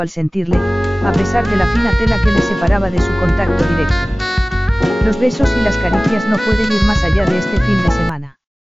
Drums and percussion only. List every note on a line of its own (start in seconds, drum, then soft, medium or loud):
0.53 kick medium
0.53 ride medium
0.84 ride soft
1.14 snare medium
1.14 hi-hat pedal soft
1.14 ride medium
1.45 snare soft
1.45 ride medium
1.63 kick medium
1.75 ride medium
1.93 kick medium
2.07 kick medium
2.07 ride soft
2.24 kick medium
2.24 ride soft
2.37 snare loud
2.37 hi-hat pedal soft
2.37 ride medium
2.56 snare soft
2.67 kick medium
2.67 ride medium
2.97 kick medium
2.97 ride medium
3.29 kick medium
3.29 ride soft
3.59 snare medium
3.59 hi-hat pedal soft
3.59 ride medium
3.89 kick medium
3.89 ride medium
4.20 ride medium
4.38 kick medium
4.51 ride soft
4.69 kick medium
4.82 snare loud
4.82 hi-hat pedal soft
4.82 ride medium
5.01 kick medium
5.01 snare soft
5.13 ride medium
5.33 snare soft
5.43 kick medium
5.43 ride medium
5.74 ride medium
5.93 ride soft
6.04 snare loud
6.04 hi-hat pedal soft
6.04 ride medium
6.34 snare soft
6.34 ride soft
6.52 kick medium
6.52 ride soft
6.64 ride medium
6.82 kick medium
6.95 kick medium
6.95 ride soft
7.13 kick medium
7.27 snare loud
7.27 hi-hat pedal medium
7.27 ride medium
7.45 snare soft
7.56 kick medium
7.56 ride medium
7.77 snare soft
7.87 kick medium
7.87 ride medium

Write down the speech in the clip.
al sentirle, a pesar de la fina tela que le separaba de su contacto directo. Los besos y las caricias no pueden ir más allá de este fin de semana.